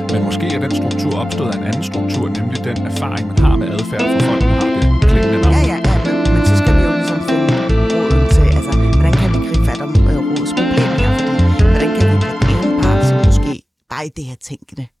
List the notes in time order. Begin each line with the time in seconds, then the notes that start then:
Already playing: G3 C4 A4 F5
0.08 G2 F3 A3 C4 D4, closed hi-hat
0.50 closed hi-hat
0.70 G2 F3 A3 C4 D4, closed hi-hat
0.91 closed hi-hat
1.11 closed hi-hat
1.32 G2 F3 A3 C4 D4, closed hi-hat
1.52 closed hi-hat
1.73 closed hi-hat
1.93 G2 F3 A3 C4 D4, closed hi-hat
2.14 closed hi-hat
2.35 closed hi-hat
2.55 closed hi-hat
2.75 G2 F3 A3 C4 D4, closed hi-hat
2.96 closed hi-hat
3.17 closed hi-hat
3.37 D2 F3 A3 C4 E4 E5 C6, kick, closed hi-hat
3.79 closed hi-hat
3.98 F3 A3 C4 E4, closed hi-hat
4.20 snare, closed hi-hat
4.40 A1 C4, closed hi-hat
4.60 F3 A3 C4 E4, closed hi-hat
4.82 C2, closed hi-hat
5.02 C2 A3, kick, closed hi-hat
5.22 F3 A3 C4 E4, closed hi-hat
5.43 D2, closed hi-hat
5.64 muted fretless electric bass stroke, closed hi-hat
5.84 A1, snare, closed hi-hat
6.04 F3 A3 C4 D4 E4, closed hi-hat
6.25 A1, closed hi-hat
6.46 G2, closed hi-hat
6.66 D2 F3 A3 C4 E4 D6, kick, closed hi-hat
7.08 closed hi-hat
7.27 F3 A3 C4 E4, closed hi-hat
7.49 snare, closed hi-hat
7.69 A1 A3, closed hi-hat
7.89 F3 A3 C4 E4, closed hi-hat
8.10 C2, closed hi-hat
8.31 D2, kick, closed hi-hat
8.51 F3 A3 C4 E4, closed hi-hat
8.72 A1, closed hi-hat
8.92 D2, closed hi-hat
9.13 A1, snare, closed hi-hat
9.33 F3 A3 C4 E4, closed hi-hat
9.54 A1, closed hi-hat
9.75 closed hi-hat
9.94 G2 F3 A3 C4 D4 A4 F5 C6, kick, closed hi-hat
10.36 closed hi-hat
10.56 F3 A3 C4 D4, closed hi-hat
10.77 snare, closed hi-hat
10.98 G1 C4, closed hi-hat
11.17 F3 A3 C4 D4, closed hi-hat
11.38 F2, closed hi-hat
11.59 F2 A3, kick, closed hi-hat
11.79 F3 A3 C4 D4, closed hi-hat
12.00 G2 A3, closed hi-hat
12.21 A3, muted fretless electric bass stroke, closed hi-hat
12.41 G1, snare, closed hi-hat
12.61 F3 A3 C4 D4, closed hi-hat
12.82 G1 G3, closed hi-hat
13.03 C3, closed hi-hat
13.23 G2 F3 A3 C4 D4 G5, kick, closed hi-hat